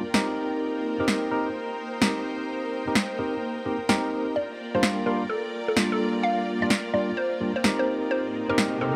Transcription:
0.00 8.96 A#3 medium
0.00 1.98 F4 medium
0.00 8.96 A#4 medium
0.00 1.25 D5 medium
0.00 8.96 G5 medium
0.14 0.96 C4 medium
0.14 0.96 D#4 medium
0.14 0.96 G4 medium
0.14 0.96 A#4 loud
0.14 snare loud
0.38 4.36 D#4 medium
0.70 5.17 C5 medium
1.00 1.29 C4 medium
1.00 1.29 D#4 medium
1.00 1.29 G4 medium
1.00 1.29 A#4 loud
1.08 snare loud
1.31 1.48 C4 medium
1.31 1.48 D#4 medium
1.31 1.48 G4 medium
1.31 1.48 A#4 medium
2.02 2.84 C4 medium
2.02 2.84 D#4 medium
2.02 2.84 G4 medium
2.02 2.84 A#4 medium
2.02 snare loud
2.87 2.93 C4 medium
2.87 2.93 D#4 medium
2.87 2.93 G4 medium
2.87 2.93 A#4 medium
2.95 snare loud
3.19 3.35 C4 medium
3.19 3.35 D#4 medium
3.19 3.35 G4 medium
3.19 3.35 A#4 medium
3.66 3.76 C4 medium
3.66 3.76 D#4 medium
3.66 3.76 G4 medium
3.66 3.76 A#4 medium
3.89 4.35 C4 medium
3.89 4.35 D#4 medium
3.89 4.35 G4 medium
3.89 4.35 A#4 loud
3.89 snare loud
4.36 8.96 F4 medium
4.36 4.54 D5 medium
4.51 8.96 D5 medium
4.75 5.04 G3 medium
4.75 5.04 A#3 medium
4.75 5.04 D4 medium
4.75 5.04 F4 loud
4.75 4.88 C5 medium
4.83 snare loud
5.06 5.23 G3 medium
5.06 5.23 A#3 medium
5.06 5.22 D4 medium
5.06 5.23 F4 medium
5.06 5.20 A#4 medium
5.30 5.48 A4 medium
5.68 5.76 A4 medium
5.77 6.59 G3 medium
5.77 6.59 A#3 medium
5.77 6.59 D4 medium
5.77 6.59 F4 medium
5.77 snare loud
5.92 6.05 A4 medium
6.23 6.42 F5 loud
6.62 6.68 G3 medium
6.62 6.68 A#3 medium
6.62 6.68 D4 medium
6.62 6.68 F4 medium
6.62 6.76 D5 medium
6.70 snare loud
6.94 7.10 G3 medium
6.94 7.10 A#3 medium
6.94 7.10 D4 medium
6.94 7.10 F4 medium
6.94 7.07 D5 medium
7.17 7.35 C5 medium
7.41 7.51 G3 medium
7.41 7.51 A#3 medium
7.41 7.51 D4 medium
7.41 7.51 F4 medium
7.56 7.63 C5 medium
7.64 8.46 C4 medium
7.64 8.46 D#4 medium
7.64 8.46 G4 medium
7.64 8.46 A#4 loud
7.64 snare loud
7.79 7.93 C5 medium
7.88 8.96 D#4 medium
8.11 8.29 C5 medium
8.11 8.96 C5 medium
8.11 riser medium
8.49 8.79 C4 medium
8.49 8.79 D#4 medium
8.49 8.79 G4 medium
8.49 8.63 A#4 medium
8.49 8.79 A#4 loud
8.58 snare loud
8.81 8.96 C4 medium
8.81 8.96 D#4 medium
8.81 8.96 G4 medium
8.81 8.95 A4 medium
8.81 8.96 A#4 medium

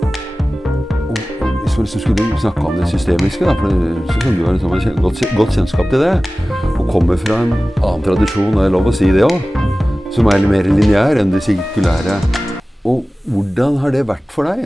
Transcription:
0.00 0.10 C2 medium
0.00 0.38 D4 medium
0.00 0.38 G4 medium
0.00 0.67 A4 medium
0.00 0.39 C5 medium
0.00 kick loud
0.14 finger snap loud
0.39 0.56 D2 medium
0.39 kick medium
0.53 0.83 D4 medium
0.53 0.83 G4 medium
0.53 0.83 C5 medium
0.65 0.81 C2 medium
0.65 0.89 A#4 medium
0.90 1.07 D2 medium
0.90 1.20 D4 medium
0.90 1.21 G4 medium
0.90 1.38 A#4 medium
0.90 1.21 C5 medium
0.90 kick medium
1.16 finger snap loud
1.29 1.59 D4 medium
1.29 1.59 G4 medium
1.29 1.59 C5 medium
1.41 1.57 C2 medium
1.41 2.16 C5 medium
1.67 1.83 D2 medium
1.67 1.87 D4 medium
1.67 1.87 F4 medium
1.67 1.87 C5 medium
1.67 kick loud
1.92 2.42 D4 medium
1.92 2.42 F4 medium
1.92 2.42 C5 medium
2.06 2.13 D3 loud
2.06 kick loud
2.18 2.70 C5 medium
2.18 finger snap loud
2.31 2.39 D2 medium
2.56 2.64 D2 medium
2.56 2.86 D4 medium
2.56 2.86 F4 medium
2.56 2.86 C5 medium
2.69 3.47 D5 medium
2.82 2.90 F2 medium
2.94 3.02 C2 medium
2.94 3.24 D4 medium
2.94 3.24 F4 medium
2.94 3.24 C5 medium
2.94 kick medium
3.07 3.15 D2 medium
3.19 3.28 C2 loud
3.19 finger snap loud
3.33 3.62 D4 medium
3.33 3.62 F4 medium
3.33 3.63 C5 medium
3.45 3.53 D2 medium
3.45 4.05 C5 loud
3.45 kick medium
3.58 3.66 D2 medium
3.70 3.86 A#1 loud
3.70 3.90 C4 medium
3.70 3.90 D4 medium
3.70 3.91 A#4 medium
3.70 kick loud
3.95 4.45 C4 medium
3.95 4.45 D4 medium
3.95 4.45 A#4 medium
4.09 4.17 A#1 loud
4.09 4.71 F5 loud
4.09 kick medium
4.21 finger snap loud
4.46 4.73 C2 medium
4.46 kick medium
4.60 4.89 C4 medium
4.60 4.89 D4 medium
4.60 4.90 A#4 medium
4.72 4.88 A#1 medium
4.72 5.19 F5 medium
4.97 5.13 C2 medium
4.97 5.27 C4 medium
4.97 5.27 D4 medium
4.97 5.27 G4 medium
4.97 kick medium
5.23 5.73 D#5 loud
5.23 finger snap loud
5.36 5.66 C4 medium
5.36 5.66 D4 medium
5.36 5.66 C5 medium
5.48 5.64 G1 medium
5.73 5.90 F1 loud
5.73 5.94 D#4 medium
5.73 5.94 F4 medium
5.73 5.94 A#4 medium
5.73 6.52 D#5 loud
5.73 kick loud
5.99 6.49 D#4 medium
5.99 6.49 F4 medium
5.99 6.49 A4 medium
6.13 6.20 F2 loud
6.13 kick loud
6.24 finger snap loud
6.38 6.45 F1 medium
6.50 7.48 C5 medium
6.63 6.71 F1 medium
6.63 6.93 D#4 medium
6.63 6.93 F4 medium
6.63 6.93 A#4 medium
6.75 6.91 A#1 loud
7.00 7.17 F1 medium
7.00 7.31 D#4 medium
7.00 7.31 F4 medium
7.00 7.31 A#4 medium
7.00 kick loud
7.26 finger snap loud
7.39 7.69 D#4 medium
7.39 7.69 F4 medium
7.39 7.69 A#4 medium
7.52 7.68 A#1 medium
7.52 8.18 D5 loud
7.77 7.93 C2 loud
7.77 7.97 D4 medium
7.77 7.97 G4 medium
7.77 7.97 C5 medium
7.77 kick loud
8.02 8.52 D4 medium
8.02 8.52 G4 medium
8.02 8.52 C5 medium
8.16 8.24 C2 loud
8.16 8.81 A4 medium
8.16 kick loud
8.28 finger snap loud
8.53 8.69 D2 medium
8.53 kick medium
8.67 8.96 D4 medium
8.67 8.96 G4 medium
8.67 8.96 C5 medium
8.79 8.95 C2 medium
8.79 9.03 A#4 medium
9.04 9.20 D2 medium
9.04 9.34 D4 medium
9.04 9.34 G4 medium
9.04 9.51 A#4 medium
9.04 9.34 C5 medium
9.04 kick medium
9.30 finger snap loud
9.43 9.72 D4 medium
9.43 9.73 G4 medium
9.43 9.73 C5 medium
9.55 9.71 C2 medium
9.55 10.34 C5 medium
9.80 9.96 D2 loud
9.80 10.00 D4 medium
9.80 10.01 F4 medium
9.80 10.01 C5 medium
9.80 kick loud
9.80 riser medium
10.05 10.55 D4 medium
10.05 10.55 F4 medium
10.05 10.56 C5 medium
10.20 10.27 D3 loud
10.20 kick medium
10.31 10.81 A4 medium
10.31 finger snap loud
10.45 10.52 D2 medium
10.70 10.78 D2 medium
10.70 10.82 D4 medium
10.70 10.82 F4 medium
10.70 10.82 C5 medium
10.82 11.54 A4 medium
10.82 kick loud
10.82 snare medium
11.33 11.59 D5 medium
11.58 11.70 D#5 medium
11.83 12.00 A#1 loud
11.83 12.60 D3 medium
11.83 12.60 F3 medium
11.83 12.14 A#3 medium
11.83 12.60 A#3 medium
11.83 12.14 D4 medium
11.83 12.60 F4 medium
11.83 12.14 F4 medium
11.83 12.14 A#4 medium
11.83 12.31 F5 loud
11.83 kick loud
11.83 closed hi-hat loud
11.83 crash loud
11.83 downlifter medium
11.97 closed hi-hat soft
12.09 closed hi-hat medium
12.22 12.30 A#1 medium
12.22 12.52 A#3 medium
12.22 12.52 D4 medium
12.22 12.52 F4 medium
12.22 12.52 A#4 medium
12.22 kick loud
12.22 closed hi-hat medium
12.35 12.60 F5 medium
12.35 clap loud
12.35 clap medium
12.35 closed hi-hat medium
12.48 closed hi-hat medium

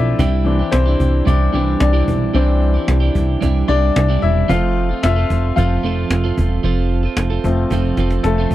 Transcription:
0.00 0.15 B1 medium
0.00 0.15 F3 medium
0.00 0.19 F3 medium
0.00 0.22 A3 medium
0.00 0.19 C4 medium
0.00 0.22 C4 medium
0.00 0.22 D4 medium
0.00 0.69 E4 medium
0.00 0.20 F4 medium
0.00 0.19 A4 medium
0.00 0.22 A4 medium
0.00 0.22 C5 medium
0.00 0.21 D5 loud
0.00 0.75 E5 medium
0.19 0.63 C2 loud
0.19 0.60 C3 medium
0.19 0.60 G3 medium
0.19 0.60 D4 medium
0.19 0.59 E4 medium
0.19 0.58 G4 medium
0.19 cajon bass loud
0.45 0.81 E3 soft
0.45 0.72 C4 soft
0.45 0.82 D4 medium
0.45 cajon slap soft
0.59 0.88 D4 soft
0.59 0.86 E4 soft
0.59 0.85 G4 medium
0.72 0.96 C2 loud
0.72 1.23 C4 medium
0.72 1.22 C5 medium
0.72 cajon slap loud
0.86 1.26 D4 soft
0.86 1.26 E4 soft
0.86 1.27 G4 medium
1.00 1.22 C2 medium
1.00 cajon bass medium
1.25 1.49 C2 loud
1.25 1.51 G3 medium
1.25 1.52 D4 medium
1.25 1.53 D4 medium
1.25 1.54 E4 medium
1.25 1.54 G4 medium
1.25 1.79 D5 medium
1.25 cajon bass medium
1.25 cajon slap soft
1.53 1.76 C2 medium
1.53 1.78 E3 soft
1.53 1.93 G3 medium
1.53 1.78 C4 soft
1.53 1.93 D4 medium
1.53 1.78 D4 medium
1.53 1.92 E4 medium
1.53 1.92 G4 medium
1.53 cajon slap soft
1.80 2.03 C2 loud
1.80 2.31 D4 medium
1.80 2.36 D5 medium
1.80 cajon slap loud
1.93 2.32 C3 medium
1.93 2.33 G3 medium
1.93 2.33 D4 medium
1.93 2.34 E4 medium
1.93 2.34 G4 medium
2.08 2.30 B1 medium
2.08 cajon bass medium
2.34 2.79 C2 loud
2.34 2.74 C3 medium
2.34 3.11 E3 soft
2.34 2.75 G3 medium
2.34 3.39 C4 medium
2.34 2.75 D4 medium
2.34 3.11 D4 medium
2.34 2.74 E4 medium
2.34 2.73 G4 medium
2.34 3.38 C5 medium
2.34 cajon slap soft
2.62 cajon slap soft
2.74 3.02 D4 soft
2.74 3.01 E4 soft
2.74 2.99 G4 medium
2.88 3.10 C2 medium
2.88 cajon slap loud
3.00 3.41 D4 soft
3.00 3.42 E4 soft
3.00 3.41 G4 medium
3.15 3.37 C2 medium
3.15 cajon bass medium
3.41 3.64 C2 medium
3.41 3.67 G3 medium
3.41 3.67 D4 medium
3.41 3.68 E4 medium
3.41 3.69 G4 medium
3.41 cajon bass medium
3.41 cajon slap soft
3.68 3.91 C2 loud
3.68 4.09 G3 medium
3.68 4.09 D4 medium
3.68 4.19 D4 medium
3.68 4.08 E4 medium
3.68 4.07 G4 medium
3.68 4.24 D5 medium
3.68 cajon slap soft
3.96 4.18 C2 loud
3.96 cajon slap loud
4.09 4.50 C3 medium
4.09 4.48 G3 medium
4.09 4.49 D4 medium
4.09 4.49 E4 medium
4.09 4.49 G4 medium
4.22 4.45 E1 medium
4.22 4.30 E4 medium
4.22 4.28 E5 medium
4.22 cajon slap soft
4.48 4.93 F1 loud
4.48 4.89 F3 medium
4.48 6.60 F3 medium
4.48 6.61 A3 soft
4.48 4.89 C4 medium
4.48 6.61 C4 medium
4.48 4.90 F4 loud
4.48 5.00 F4 medium
4.48 4.88 A4 medium
4.48 4.99 F5 medium
4.48 cajon bass loud
4.76 cajon slap soft
4.89 5.18 C4 soft
4.89 5.17 F4 soft
4.89 5.15 A4 medium
5.03 5.25 F1 medium
5.03 5.54 F4 medium
5.03 5.58 E5 loud
5.03 cajon slap loud
5.16 5.56 C4 soft
5.16 5.57 F4 soft
5.16 5.56 A4 medium
5.30 5.52 F1 medium
5.30 cajon bass medium
5.56 5.79 F1 loud
5.56 5.82 F3 medium
5.56 5.83 C4 medium
5.56 5.84 F4 medium
5.56 8.22 F4 medium
5.56 5.85 A4 medium
5.56 8.21 F5 medium
5.56 cajon bass medium
5.56 cajon slap soft
5.83 6.05 F1 loud
5.83 6.24 F3 medium
5.83 6.24 C4 medium
5.83 6.23 F4 medium
5.83 6.23 A4 medium
5.83 cajon slap soft
6.10 6.32 F1 loud
6.10 cajon slap loud
6.24 6.62 F3 medium
6.24 6.63 C4 medium
6.24 6.64 F4 medium
6.24 6.64 A4 medium
6.38 6.59 E1 medium
6.38 cajon bass medium
6.63 7.08 F1 medium
6.63 7.04 F3 medium
6.63 7.04 C4 medium
6.63 7.04 F4 medium
6.63 7.02 A4 medium
6.63 cajon slap soft
6.90 cajon slap soft
7.03 7.32 C4 soft
7.03 7.30 F4 soft
7.03 7.29 A4 medium
7.17 7.40 F1 medium
7.17 cajon slap loud
7.30 7.71 C4 soft
7.30 7.72 F4 soft
7.30 7.71 A4 medium
7.44 7.66 F1 medium
7.44 8.54 F3 soft
7.44 8.24 A3 soft
7.44 8.54 C4 medium
7.44 cajon bass medium
7.70 7.93 F1 medium
7.70 7.96 F3 medium
7.70 7.97 C4 medium
7.70 7.99 F4 medium
7.70 7.99 A4 medium
7.70 cajon bass medium
7.70 cajon slap soft
7.97 8.20 F1 medium
7.97 8.38 F3 medium
7.97 8.39 C4 medium
7.97 8.38 F4 medium
7.97 8.37 A4 medium
7.97 cajon slap medium
8.11 cajon slap medium
8.24 8.47 F1 loud
8.24 8.54 A3 medium
8.24 8.54 A4 medium
8.24 cajon slap medium
8.38 8.54 F3 medium
8.38 8.54 C4 medium
8.38 8.54 F4 medium
8.38 8.54 A4 medium
8.51 8.54 E1 medium
8.51 cajon bass medium

